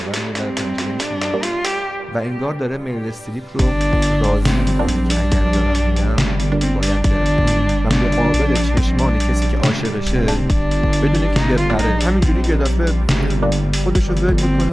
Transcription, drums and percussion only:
0.14 snare, closed hi-hat
0.35 snare, closed hi-hat
0.57 snare, closed hi-hat
0.78 snare, closed hi-hat
1.00 snare, closed hi-hat
1.21 snare, closed hi-hat
1.43 snare, closed hi-hat
1.65 snare, open hi-hat
3.59 kick, closed hi-hat
3.81 closed hi-hat
3.93 kick
4.02 closed hi-hat
4.24 closed hi-hat
4.45 snare, closed hi-hat
4.67 closed hi-hat
4.88 closed hi-hat
5.10 open hi-hat
5.32 kick, closed hi-hat
5.53 closed hi-hat
5.75 closed hi-hat
5.96 closed hi-hat
6.18 snare, closed hi-hat
6.40 closed hi-hat
6.61 closed hi-hat
6.83 open hi-hat
7.04 kick, closed hi-hat
7.26 closed hi-hat
7.38 kick
7.47 closed hi-hat
7.69 closed hi-hat
7.91 snare, closed hi-hat
8.12 closed hi-hat
8.34 closed hi-hat
8.55 open hi-hat
8.77 kick, closed hi-hat
8.99 closed hi-hat
9.20 closed hi-hat
9.42 closed hi-hat
9.63 snare, closed hi-hat
9.85 closed hi-hat
10.07 closed hi-hat
10.28 open hi-hat
10.50 kick, closed hi-hat
10.71 closed hi-hat
10.83 kick
10.93 closed hi-hat
11.15 closed hi-hat
11.36 snare, closed hi-hat
11.58 closed hi-hat
11.79 closed hi-hat
12.01 open hi-hat
12.22 kick, closed hi-hat
12.44 closed hi-hat
12.65 closed hi-hat
12.87 closed hi-hat
13.09 snare, closed hi-hat
13.30 closed hi-hat
13.52 closed hi-hat
13.73 open hi-hat
13.95 kick, closed hi-hat
14.17 closed hi-hat
14.29 kick
14.38 closed hi-hat
14.60 closed hi-hat

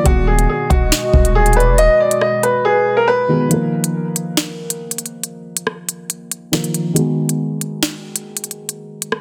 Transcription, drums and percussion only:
0.06 kick, closed hi-hat
0.39 closed hi-hat
0.70 kick, closed hi-hat
0.92 finger snap, snare
1.14 kick
1.25 closed hi-hat
1.46 closed hi-hat
1.53 closed hi-hat
1.60 closed hi-hat
1.78 closed hi-hat
2.11 closed hi-hat
2.21 cross-stick
2.43 closed hi-hat
3.51 closed hi-hat
3.84 closed hi-hat
4.16 closed hi-hat
4.37 finger snap, snare
4.70 closed hi-hat
4.91 closed hi-hat
4.98 closed hi-hat
5.06 closed hi-hat
5.24 closed hi-hat
5.57 closed hi-hat
5.67 cross-stick
5.89 closed hi-hat
6.10 closed hi-hat
6.31 closed hi-hat
6.53 finger snap, snare
6.64 closed hi-hat
6.74 closed hi-hat
6.96 closed hi-hat
7.29 closed hi-hat
7.61 closed hi-hat
7.83 finger snap, snare
8.16 closed hi-hat
8.37 closed hi-hat
8.44 closed hi-hat
8.51 closed hi-hat
8.69 closed hi-hat
9.02 closed hi-hat
9.12 cross-stick

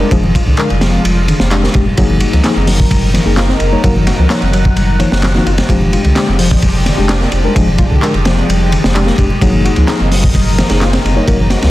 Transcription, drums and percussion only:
0.00 high conga
0.11 kick, ride
0.24 low conga
0.35 kick, ride, high conga
0.57 clap, ride
0.70 ride, high conga
0.81 snare, ride
1.04 ride, high conga
1.27 ride, low conga
1.39 snare, high conga
1.51 clap, ride
1.64 snare
1.74 kick, ride
1.86 high conga
1.97 kick, ride
2.10 low conga
2.20 ride, high conga
2.33 ride
2.44 snare, clap, ride
2.56 high conga
2.67 snare, open hi-hat
2.80 kick
2.90 kick, ride, high conga
3.14 snare, ride, low conga
3.25 high conga
3.37 snare, clap, ride
3.49 snare
3.60 ride
3.73 high conga
3.84 kick, ride
3.96 low conga
4.06 snare, ride, high conga
4.30 snare, clap, ride
4.42 ride, high conga
4.53 ride
4.65 kick
4.76 ride, high conga
5.00 ride, low conga
5.12 snare, high conga
5.22 snare, clap, ride
5.35 snare
5.47 ride
5.58 snare, ride, high conga
5.69 kick, ride
5.81 low conga
5.93 ride, high conga
6.04 ride
6.16 snare, clap, ride
6.28 high conga
6.39 open hi-hat
6.51 kick
6.62 kick, ride, high conga
6.86 snare, ride, low conga
6.98 muted conga, high conga
7.09 snare, clap, ride
7.21 snare
7.32 ride
7.44 high conga
7.56 kick, ride
7.68 low conga
7.78 kick, ride, high conga
8.02 clap, ride
8.14 ride, high conga
8.25 snare, ride
8.37 muted conga
8.49 ride, high conga
8.72 ride, low conga
8.84 snare, high conga
8.95 clap, ride
9.07 snare
9.18 kick, ride
9.30 muted conga, high conga
9.41 kick, ride
9.53 low conga
9.65 ride, high conga
9.76 ride
9.88 snare, clap, ride
10.00 high conga
10.12 snare, open hi-hat
10.24 kick
10.34 kick, ride, high conga
10.58 snare, ride, low conga
10.70 snare, ride, muted conga, high conga
10.81 snare, clap, ride
10.93 snare, ride
11.06 ride
11.17 high conga
11.28 kick, ride
11.40 low conga
11.50 snare, ride, high conga
11.62 snare, ride

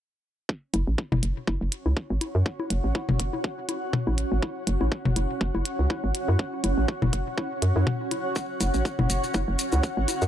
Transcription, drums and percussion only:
0.49 kick
0.74 closed hi-hat, high conga
0.98 kick
1.12 mid tom, high conga
1.23 closed hi-hat
1.47 kick, high conga
1.72 closed hi-hat
1.86 high conga
1.97 kick
2.21 closed hi-hat, high conga
2.46 kick
2.60 high conga
2.70 closed hi-hat
2.95 kick, high conga
3.09 mid tom
3.20 kick, closed hi-hat
3.33 high conga
3.44 kick
3.69 closed hi-hat, high conga
3.93 kick, mid tom
4.07 high conga
4.18 closed hi-hat
4.42 kick, high conga
4.67 closed hi-hat
4.81 high conga
4.92 kick
5.05 mid tom
5.16 closed hi-hat, high conga
5.41 kick
5.55 high conga
5.65 closed hi-hat
5.90 kick, high conga
6.15 closed hi-hat
6.28 high conga
6.39 kick
6.64 closed hi-hat, high conga
6.88 kick
7.02 mid tom, high conga
7.13 kick, closed hi-hat
7.38 kick, high conga
7.62 closed hi-hat
7.76 high conga
7.87 kick, mid tom
8.11 closed hi-hat, high conga
8.35 kick, maracas
8.60 closed hi-hat, high conga, maracas
8.74 maracas
8.85 kick, maracas
8.99 mid tom, high conga
9.10 closed hi-hat, maracas
9.24 maracas
9.34 kick, high conga, maracas
9.59 closed hi-hat, maracas
9.72 high conga, maracas
9.83 kick, maracas
10.08 closed hi-hat, high conga, maracas
10.21 maracas

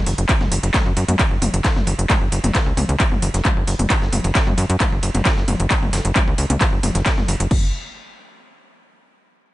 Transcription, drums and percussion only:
0.06 open hi-hat
0.18 closed hi-hat
0.29 kick, clap, closed hi-hat, ride
0.41 snare, mid tom
0.52 open hi-hat, ride
0.63 closed hi-hat, ride
0.74 kick, snare, clap, closed hi-hat, mid tom, ride
0.97 open hi-hat, ride
1.08 closed hi-hat, mid tom
1.19 kick, clap, closed hi-hat, ride
1.42 open hi-hat, mid tom, ride
1.54 closed hi-hat, ride
1.64 kick, snare, clap, closed hi-hat, ride
1.76 snare, mid tom
1.87 open hi-hat, ride
1.99 closed hi-hat
2.10 kick, clap, closed hi-hat, mid tom, ride
2.32 open hi-hat, ride
2.44 closed hi-hat, mid tom, ride
2.55 kick, snare, clap, closed hi-hat, ride
2.77 open hi-hat, mid tom, ride
2.89 closed hi-hat
3.00 kick, clap, closed hi-hat, ride
3.12 mid tom
3.22 open hi-hat, ride
3.34 snare, closed hi-hat
3.45 kick, clap, closed hi-hat, mid tom
3.67 open hi-hat
3.79 closed hi-hat, mid tom
3.90 kick, clap, closed hi-hat, ride
4.02 snare
4.12 open hi-hat, mid tom, ride
4.24 closed hi-hat, ride
4.35 kick, snare, clap, closed hi-hat, ride
4.47 mid tom
4.58 open hi-hat, ride
4.70 closed hi-hat
4.80 kick, clap, closed hi-hat, mid tom, ride
5.03 open hi-hat, ride
5.15 closed hi-hat, mid tom, ride
5.25 kick, snare, clap, closed hi-hat, ride
5.37 snare
5.48 open hi-hat, mid tom, ride
5.60 closed hi-hat
5.70 kick, clap, closed hi-hat, ride
5.82 mid tom
5.93 snare, open hi-hat, ride
6.05 closed hi-hat
6.16 kick, clap, closed hi-hat, mid tom, ride
6.38 open hi-hat, ride
6.50 closed hi-hat, mid tom
6.61 kick, clap, closed hi-hat, ride
6.83 open hi-hat, mid tom, ride
6.95 snare, closed hi-hat
7.06 kick, snare, clap, closed hi-hat, ride
7.18 snare, mid tom
7.28 open hi-hat, ride
7.40 closed hi-hat, ride
7.51 kick, crash

